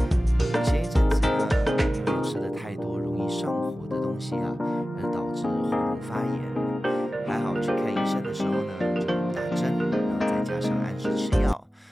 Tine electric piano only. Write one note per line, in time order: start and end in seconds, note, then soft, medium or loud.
0.54 0.73 A#3 medium
0.54 0.73 D4 medium
0.54 0.73 F4 medium
0.54 0.73 A#4 medium
0.95 1.15 C4 medium
0.95 1.16 D#4 medium
0.95 1.16 G#4 medium
0.95 1.16 A#4 medium
1.23 1.43 C4 medium
1.23 1.43 D#4 medium
1.23 1.44 G#4 medium
1.23 1.44 A#4 loud
1.67 1.85 C4 medium
1.67 1.85 D#4 medium
1.67 1.85 G#4 medium
1.67 1.85 A#4 medium
2.07 2.28 C4 medium
2.07 2.28 D#4 medium
2.07 2.28 G#4 medium
2.07 2.28 A#4 medium
2.35 2.55 D4 medium
2.35 2.56 F4 medium
2.35 2.56 G4 medium
2.35 2.56 A#4 medium
2.78 3.16 D4 medium
2.78 3.16 F4 medium
2.78 3.17 G4 medium
2.78 3.17 A#4 medium
3.19 3.45 D4 medium
3.19 3.45 F4 medium
3.19 3.46 G4 medium
3.19 3.46 A#4 medium
3.47 3.67 C4 medium
3.47 3.68 D#4 medium
3.47 3.68 G4 medium
3.47 3.68 C5 loud
3.91 4.09 C4 medium
3.91 4.10 D#4 medium
3.91 4.10 G4 medium
3.91 4.10 C5 medium
4.32 4.52 A#3 medium
4.32 4.52 D4 medium
4.32 4.52 F4 medium
4.32 4.52 A#4 medium
4.60 4.80 A#3 medium
4.60 4.80 D4 medium
4.60 4.80 F4 medium
4.60 4.80 A#4 medium
5.03 5.41 A#3 medium
5.03 5.41 D4 medium
5.03 5.41 F4 medium
5.03 5.41 A#4 medium
5.44 5.70 A#3 medium
5.44 5.70 C4 medium
5.44 5.70 D#4 medium
5.44 5.70 G#4 medium
5.72 5.92 A#3 medium
5.72 5.92 C4 medium
5.72 5.92 D#4 medium
5.72 5.92 G#4 loud
6.15 6.34 A#3 medium
6.15 6.34 C4 medium
6.15 6.34 D#4 medium
6.15 6.34 G#4 medium
6.56 6.76 A#3 medium
6.56 6.76 C4 medium
6.56 6.76 D#4 medium
6.56 6.76 G#4 medium
6.84 7.04 A#3 medium
6.84 7.04 D4 medium
6.84 7.04 F4 medium
6.84 7.05 G4 loud
7.27 7.65 A#3 medium
7.27 7.65 D4 medium
7.27 7.65 F4 medium
7.27 7.66 G4 medium
7.68 7.94 A#3 medium
7.68 7.94 D4 medium
7.68 7.94 F4 medium
7.68 7.94 G4 medium
7.96 8.16 G3 medium
7.96 8.16 C4 medium
7.96 8.17 D#4 medium
7.96 8.17 G4 loud
8.40 8.58 G3 medium
8.40 8.58 C4 medium
8.40 8.58 D#4 medium
8.40 8.58 G4 medium
8.80 9.01 F3 medium
8.80 9.01 A#3 medium
8.80 9.01 D4 medium
8.80 9.01 F4 medium
9.09 9.29 F3 medium
9.09 9.29 A#3 medium
9.09 9.29 D4 medium
9.09 9.29 F4 medium
9.52 9.89 F3 medium
9.52 9.90 A#3 medium
9.52 9.90 D4 medium
9.52 9.90 F4 medium
9.92 10.18 G#3 medium
9.92 10.19 A#3 medium
9.92 10.19 C4 medium
9.92 10.19 D#4 medium
10.20 10.41 G#3 medium
10.20 10.41 A#3 medium
10.20 10.41 C4 medium
10.20 10.41 D#4 loud
10.64 10.82 G#3 medium
10.64 10.82 A#3 medium
10.64 10.82 C4 medium
10.64 10.83 D#4 medium
11.04 11.25 G#3 medium
11.04 11.25 A#3 medium
11.04 11.25 C4 medium
11.04 11.25 D#4 medium
11.32 11.53 G3 medium
11.32 11.53 A#3 medium
11.32 11.53 D4 medium
11.32 11.53 F4 loud